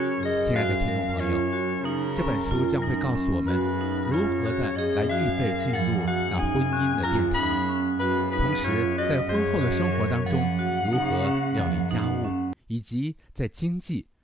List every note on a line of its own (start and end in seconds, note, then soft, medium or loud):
0.00 3.31 A#2 soft
0.00 0.18 C#3 medium
0.00 3.31 F#3 medium
0.00 10.09 C#4 medium
0.00 0.24 C#5 medium
0.21 1.14 F#2 medium
0.21 0.40 G#4 medium
0.25 0.54 D#5 medium
0.56 0.72 F#4 medium
0.56 1.21 F5 medium
0.88 1.05 A#4 medium
1.18 1.80 F#2 medium
1.18 1.37 F4 medium
1.18 1.86 C#5 medium
1.53 1.69 F#4 medium
1.83 2.45 C#3 medium
1.83 2.02 D#4 medium
1.83 3.15 A#4 medium
2.18 2.35 C#4 medium
2.48 3.43 F#2 medium
2.48 2.68 F4 medium
2.82 3.00 D#4 medium
2.82 3.76 A#6 soft
3.15 3.32 C#4 medium
3.46 4.08 F#2 medium
3.46 10.09 C#3 medium
3.46 10.09 B3 medium
3.46 3.65 F#4 medium
3.46 4.13 B4 medium
3.81 3.98 D#4 medium
4.11 4.74 F#2 medium
4.11 4.31 F4 medium
4.11 4.78 C#5 medium
4.45 4.63 F#4 medium
4.45 6.48 G#6 soft
4.76 5.71 F#2 medium
4.76 4.95 G#4 medium
4.76 5.09 D#5 medium
5.09 5.28 F#4 medium
5.09 5.71 F5 medium
5.44 5.60 A#4 medium
5.73 6.36 F#2 medium
5.73 5.92 F3 medium
5.73 6.04 F#5 medium
6.07 6.24 F#4 medium
6.07 6.40 F#5 medium
6.39 7.00 F#2 medium
6.39 6.57 D#4 medium
6.39 7.03 G#5 medium
6.72 6.89 C#4 medium
6.72 8.74 F#6 medium
7.03 7.96 F#2 loud
7.03 7.21 F4 medium
7.03 7.18 A#5 medium
7.34 7.53 D#4 medium
7.34 7.70 B5 medium
7.69 7.86 C#4 medium
7.99 8.61 F#2 medium
7.99 8.18 F#4 medium
7.99 8.30 B4 medium
8.31 8.50 D#4 medium
8.31 8.62 B4 medium
8.31 10.35 B6 soft
8.53 10.53 D#7 soft
8.64 9.25 F#2 medium
8.64 8.82 F4 medium
8.64 8.94 C#5 medium
8.98 9.15 F#4 medium
8.98 9.28 D#5 medium
9.29 10.22 F#2 loud
9.29 9.47 G#4 medium
9.29 10.22 C#5 medium
9.61 9.78 F#4 medium
9.94 10.11 A#4 medium
10.26 10.88 F#2 medium
10.26 12.53 C#3 medium
10.26 10.43 F3 medium
10.26 12.53 A#3 medium
10.26 12.19 F#5 medium
10.26 12.53 F#5 medium
10.59 10.76 F#4 medium
10.92 11.53 C#3 medium
10.92 11.10 D#4 medium
11.24 11.42 C#4 medium
11.58 12.53 F#2 medium
11.58 11.75 F3 medium
11.91 12.08 D#4 medium
12.24 12.41 C#4 medium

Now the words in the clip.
亲爱的听众朋友，这本书将会告诉我们如何的来预备进入那婚姻的殿堂，同时在婚后的生活当中如何料理家务，以及在经济、